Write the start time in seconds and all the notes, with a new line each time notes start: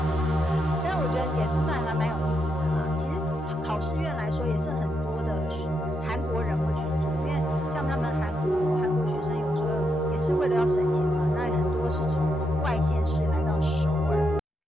Already playing: D#2 D#3 A#3 F#4 F5
7.78 D#2 D#3 F5
8.42 F#4
9.04 G#4
9.65 A#4
10.28 F#4
14.07 G#4